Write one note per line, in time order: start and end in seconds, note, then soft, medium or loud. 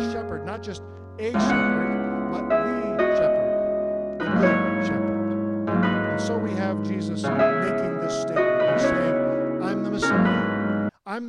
0.00 1.53 F#2 medium
0.00 1.53 A#3 soft
0.00 2.50 G#4 soft
0.00 0.56 C#5 medium
0.00 2.13 E5 medium
1.34 4.37 C#2 medium
1.34 4.39 E3 medium
1.42 5.32 B3 medium
1.42 4.43 C#4 medium
1.50 4.19 B4 medium
1.50 3.18 F#5 loud
2.50 6.41 G#4 medium
2.50 4.45 E5 medium
2.99 6.89 F#4 medium
2.99 4.99 D#5 loud
4.20 4.38 D#4 medium
4.20 4.58 B4 medium
4.26 5.66 G#2 medium
4.31 5.70 F#3 medium
4.31 5.73 A#3 medium
4.39 5.83 D#4 medium
4.39 6.91 C#5 loud
4.44 8.34 E4 medium
5.67 7.34 G#2 medium
5.67 7.36 F#3 medium
5.74 7.38 A#3 medium
5.83 7.43 D#4 medium
5.83 8.59 B4 loud
7.24 8.66 C#3 medium
7.24 8.70 E3 medium
7.31 8.74 B3 medium
7.31 8.78 C#4 medium
7.39 10.89 G#4 medium
7.39 10.28 E5 loud
8.36 10.89 F#4 medium
8.36 8.75 D#5 loud
8.60 10.25 D#4 medium
8.60 8.99 B4 medium
8.67 10.19 C#3 medium
8.67 10.21 E3 medium
8.75 10.89 B3 medium
8.75 10.02 C#4 medium
8.83 10.28 E4 medium
8.83 10.27 C#5 medium
10.02 10.28 C#4 medium
10.02 10.41 A#4 medium
10.10 10.89 G#2 medium
10.10 10.89 F#3 medium
10.17 10.89 A#3 medium
10.25 10.89 D#4 medium
10.25 10.89 B4 loud